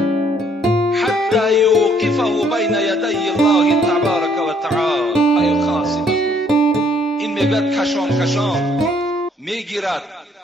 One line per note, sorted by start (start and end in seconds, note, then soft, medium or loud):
0.00 0.59 E3 medium
0.00 0.67 G3 soft
0.00 0.38 C#4 medium
0.00 0.40 E4 medium
0.39 0.61 C#4 soft
0.64 1.27 A2 medium
0.64 1.07 F4 medium
1.08 1.31 G4 medium
1.31 1.96 A3 medium
1.31 1.74 A4 medium
1.75 2.42 F4 medium
2.02 2.63 A2 medium
2.02 2.42 C#4 soft
2.43 3.35 E4 medium
2.69 3.31 A3 medium
3.14 3.34 G4 soft
3.35 3.98 G2 medium
3.35 3.80 D4 medium
3.70 4.47 E4 medium
3.82 4.05 F4 medium
4.02 4.66 D3 medium
4.02 4.71 G4 medium
4.71 5.34 D3 medium
4.71 5.15 F4 medium
5.15 6.06 D4 medium
5.39 5.82 F2 medium
5.84 6.06 E2 medium
6.07 6.70 D2 medium
6.07 6.49 F#4 loud
6.49 6.73 D4 medium
6.74 7.39 D3 medium
6.74 7.43 D4 medium
7.40 8.06 A2 medium
7.40 8.78 C#4 medium
8.09 8.53 B2 medium
8.54 8.79 C#3 medium
8.79 9.29 D2 medium
8.79 9.29 F4 medium